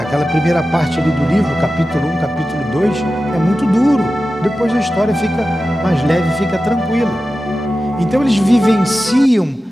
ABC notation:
X:1
M:5/4
L:1/8
Q:1/4=130
K:Em
V:1 name="Accordion"
d g2 f e2 e2 d2 | d2 B2 A3 A2 e | d e g g e d e3 d- | d3 z4 A2 B |]
V:2 name="Hammered dulcimer"
B,2 G B, B B, G2 B,2 | A,2 F A, A A, F2 A,2 | B,2 G B, B B, G2 B,2 | A,2 F A, A A, F2 A,2 |]
V:3 name="Cello" clef=bass
E,,8- E,,2 | D,,8- D,,2 | E,,8- E,,2 | D,,8- D,,2 |]